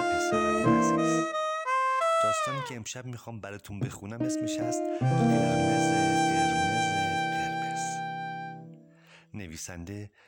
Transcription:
Already playing: F2 A3 D#4 F4
0.01 F5
0.32 A3 D#5
0.64 C3 E3 A#3 D4 E4 C5
0.97 D#5
1.33 D#5
1.66 C5
2.01 E5
3.81 C#3
4.20 D#4
4.61 F4
5.01 C3 G5
5.11 E3
5.20 A#3
5.30 D4
5.41 E4

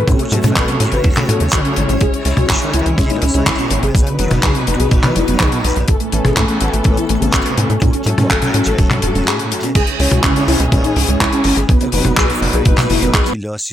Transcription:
Already playing: A3 C#4
0.07 A2 C#4 F#4 C#5, kick, closed hi-hat
0.19 C#4, closed hi-hat
0.32 A2 F#3 A3 C#4 A4, closed hi-hat
0.44 A2 C#4, closed hi-hat, high tom
0.56 A1 B4, kick, clap, closed hi-hat
0.68 F#3 A3 C#4 A4, closed hi-hat
0.80 A2 C#4, closed hi-hat
0.92 A1 B4, closed hi-hat
1.04 E2 F#3 A3 C#4 A4, kick, closed hi-hat
1.16 C#4, clap, closed hi-hat, high tom
1.28 A2 F#3 A3 C#4 A4, closed hi-hat
1.40 E2 C#4, closed hi-hat
1.53 A1 F#4, kick, clap, closed hi-hat
1.65 F#3 A3 C#4 A4, closed hi-hat
1.76 A1 G#3 C#4 E4 C#5, closed hi-hat
1.89 A1 C#4, closed hi-hat
2.01 C#2 G#3 E4 G#4, kick, closed hi-hat
2.14 C#4, closed hi-hat
2.25 C#2 G#3 C#4 E4 C#5, closed hi-hat
2.37 C#2 F#4, closed hi-hat, high tom
2.49 G#1 C#4, kick, clap, closed hi-hat
2.62 G#3 C#4 E4 C#5, closed hi-hat
2.73 C#2 E4, closed hi-hat
2.86 C#2 C#4, closed hi-hat
2.98 C#2 G#3 C#4 E4 C#5, kick, closed hi-hat
3.10 D#4, closed hi-hat
3.22 C#2 C#4, closed hi-hat
3.34 C#2 G#3 C#4 E4 C#5, closed hi-hat
3.46 C#2 E4, kick, clap, closed hi-hat
3.58 C#4, closed hi-hat
3.70 G#1 G#3 C#4 E4 C#5, closed hi-hat
3.83 G#1 G#4, closed hi-hat
3.94 B1 F#3 B3 D#4 B4, kick, closed hi-hat
4.07 B3, closed hi-hat
4.19 F#1 F#3 B3 D#4 B4, closed hi-hat
4.31 F#1 B3, closed hi-hat, high tom
4.43 B1 G#4, kick, clap, closed hi-hat
4.55 F#3 B3 D#4 B4, closed hi-hat
4.67 F#1 B3, closed hi-hat
4.79 B1 G#4, closed hi-hat
4.91 F#1 F#3 B3 D#4 B4, kick, closed hi-hat
5.03 B3, clap, closed hi-hat, high tom
5.16 F#1 E4, closed hi-hat
5.28 F#1 F#3 B3 D#4 B4, closed hi-hat
5.40 B1 G#4, kick, clap, closed hi-hat
5.52 B3, closed hi-hat
5.64 B1 F#3 B3 D#4 B4, closed hi-hat
5.76 B1 B3, closed hi-hat
5.88 A1 E3 B3 C#4 A4, kick, closed hi-hat
6.00 A3, closed hi-hat
6.12 A1 E3 A3 B3 C#4 A4, closed hi-hat
6.24 A1 G#4, closed hi-hat, high tom
6.37 A2 A3, kick, clap, closed hi-hat
6.48 E3 A3 B3 C#4 A4, closed hi-hat
6.61 A1 F#4, closed hi-hat
6.73 A1 A3, closed hi-hat
6.84 A1 E3 A3 B3 C#4 A4, kick, closed hi-hat
6.97 E4, closed hi-hat
7.09 A1 A3, closed hi-hat
7.21 A1 E3 A3 B3 C#4 A4, closed hi-hat
7.33 A1 F#4, kick, clap, closed hi-hat
7.45 A3, closed hi-hat
7.57 A2 E3 A3 B3 C#4 A4, closed hi-hat
7.69 A2 A4, closed hi-hat
7.82 A2 F#3 A3 C#4 A4, kick, closed hi-hat
7.93 C#4, closed hi-hat
8.06 A2 F#3 A3 C#4 A4, closed hi-hat
8.18 A2 C#4, closed hi-hat, high tom
8.30 A1 A4, kick, clap, closed hi-hat
8.42 F#3 A3 C#4 A4, closed hi-hat, high tom
8.54 A2 C#4, closed hi-hat
8.66 A1 A4, closed hi-hat
8.78 E1 F#3 A3 C#4 A4, kick, closed hi-hat
8.90 C#4, clap, closed hi-hat, high tom
9.02 E1 F#4, closed hi-hat
9.14 E1 F#3 A3 C#4 A4, closed hi-hat
9.27 G#4, clap, closed hi-hat
9.39 C#4, closed hi-hat
9.51 F#3 A3 C#4 A4, closed hi-hat
9.63 C#4, closed hi-hat
9.75 C#2 E3 G#3 C#4 G#4, kick, closed hi-hat, crash
9.87 C#4, closed hi-hat
9.99 C#2 G#3 C#4 E4 C#5, open hi-hat
10.11 C#2 F#4, closed hi-hat, high tom
10.23 G#1 C#4, kick, clap, closed hi-hat
10.36 G#3 C#4 E4 C#5, closed hi-hat
10.48 C#2 E4, open hi-hat
10.60 C#2 C#4, closed hi-hat
10.72 C#2 G#3 C#4 E4 C#5, kick, closed hi-hat
10.84 D#4, closed hi-hat
10.96 C#2 C#4, open hi-hat
11.08 C#2 G#3 C#4 E4 C#5, closed hi-hat
11.20 C#2 E4, kick, clap, closed hi-hat
11.32 C#4, closed hi-hat
11.44 G#1 G#3 C#4 E4 C#5, open hi-hat
11.56 G#1 G#4, closed hi-hat
11.69 B1 F#3 B3 D#4 B4, kick, closed hi-hat
11.81 B3, closed hi-hat
11.92 F#1 F#3 B3 D#4 B4, open hi-hat
12.05 F#1 B3, closed hi-hat, high tom
12.17 B1 G#4, kick, clap, closed hi-hat
12.29 F#3 B3 D#4 B4, closed hi-hat
12.41 F#1 B3, open hi-hat
12.53 B1 G#4, closed hi-hat
12.65 F#1 F#3 B3 D#4 B4, kick, closed hi-hat
12.78 B3, clap, closed hi-hat, high tom
12.90 F#1 E4, open hi-hat
13.02 F#1 F#3 B3 D#4 B4, closed hi-hat
13.14 B1 G#4, kick, clap, closed hi-hat
13.26 B3, closed hi-hat

